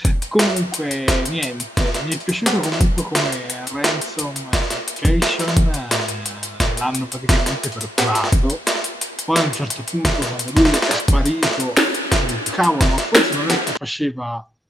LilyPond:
\new DrumStaff \with { instrumentName = "Drums" } \drummode { \time 4/4 \tempo 4 = 174 <hh bd>8 hh8 <hh sn>16 sn16 hh8 hh8 hh8 <hh bd sn>8 hh8 | hh8 hh8 <hh bd sn>16 sn16 <hh sn>8 hh16 hh16 hh8 <hh sn>16 hh16 <hh sn>16 sn16 | <hh bd>8 hh8 <hh sn>16 sn16 hh8 hh8 hh8 <hh sn>8 hh8 | hh8 hh8 <hh bd sn>16 sn16 <hh sn>8 hh16 hh16 <hh bd>8 <hh sn>16 hh16 <hh sn>16 <hh sn>16 |
<hh bd>8 hh8 <hh sn>16 sn16 hh8 hh8 hh8 <hh bd sn>8 hh8 | hh8 hh8 <hh bd sn>16 sn16 <hh sn>8 hh16 hh16 hh8 <hh sn>16 hh16 <hh sn>16 sn16 | <hh bd>8 hh8 <hh sn>16 sn16 hh8 hh8 hh8 <hh sn>8 hh8 | hh8 hh8 <hh bd sn>16 sn16 <hh sn>8 hh16 hh16 <hh bd sn>16 <hh sn>16 <hh sn>16 <hh sn>16 <hh sn>16 hh16 |
<hh bd>8 hh8 <hh sn>16 sn16 hh8 <hh sn>8 hh8 <hh bd sn>8 hh8 | hh8 hh8 <hh bd sn>16 sn16 <hh sn>8 <hh sn>16 hh16 hh8 <hh sn>16 hh16 <hh sn>8 | }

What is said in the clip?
Comunque, niente, mi è piaciuto comunque come Ransom e Cation eh, l'hanno praticamente perculato. Poi a un certo punto, quando lui è sparito, hanno detto, cavolo, ma forse non è che faceva